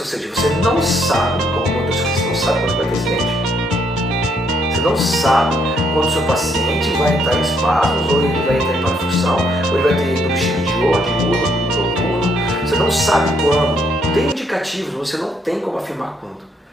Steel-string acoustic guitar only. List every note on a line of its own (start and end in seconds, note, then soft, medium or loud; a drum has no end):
0.37 2.43 F2 medium
0.37 1.13 F3 soft
0.37 1.13 A3 medium
0.37 0.88 D#4 medium
0.37 0.63 A4 medium
0.63 2.40 C5 medium
0.89 1.39 D#4 medium
1.13 2.40 F3 medium
1.13 1.66 A3 medium
1.41 1.91 D#4 medium
1.68 2.17 A3 medium
1.91 2.40 C3 medium
1.91 2.06 C4 medium
2.06 2.43 D#4 soft
2.18 2.40 A3 medium
2.70 4.49 F4 medium
2.96 3.47 D4 medium
3.21 4.47 F3 medium
3.21 3.73 A#3 soft
3.48 4.47 D4 medium
3.73 5.26 A#3 medium
3.98 4.23 C3 medium
4.49 6.54 D#3 medium
4.75 5.00 G4 medium
5.01 5.52 G4 medium
5.26 6.52 A#3 medium
5.26 5.78 D#4 medium
5.53 6.04 G4 medium
5.79 6.31 D#4 medium
6.04 6.55 A#2 medium
6.31 6.85 D#4 medium
6.55 muted steel-string acoustic guitar stroke medium
6.82 6.95 F4 medium
6.95 7.07 G4 soft
7.08 7.59 G4 medium
7.33 8.59 A#3 medium
7.33 7.84 D#4 soft
7.60 8.10 G4 medium
7.86 8.36 D#4 medium
8.11 8.62 A#2 medium
8.11 8.59 G4 medium
8.37 8.59 D#4 medium
8.61 10.68 F2 medium
8.87 10.65 C5 medium
9.12 9.63 D#4 medium
9.37 10.64 F3 medium
9.37 9.88 A3 soft
9.64 muted steel-string acoustic guitar stroke medium
9.89 10.40 A3 medium
10.14 10.64 C3 medium
10.42 10.65 A3 medium
10.66 12.22 A#2 medium
10.93 12.74 F4 medium
11.18 11.33 C4 medium
11.33 11.70 D4 soft
11.45 12.71 F3 medium
11.45 11.96 A#3 medium
11.71 12.21 D4 medium
11.96 12.49 A#3 medium
12.22 12.74 F2 medium
12.22 12.71 D4 medium
12.49 12.74 A#3 medium
12.74 14.32 D#3 medium
12.74 13.51 A#3 medium
12.74 13.52 D#4 medium
12.74 13.25 G4 medium
13.25 13.39 F4 medium
13.39 13.76 G4 medium
13.52 14.32 A#3 medium
13.52 14.04 D#4 medium
13.78 14.29 G4 medium
14.05 14.32 D#4 medium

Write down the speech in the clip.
Ou seja, você não sabe, como motociclista não sabe quando vai ter acidente. Você não sabe quando o seu paciente vai entrar em espasmos, ou ele vai entrar em parafusão, ou ele vai ter bruxismo de diurno, noturno. Você não sabe quando. Tem indicativos, você não tem como afirmar quando.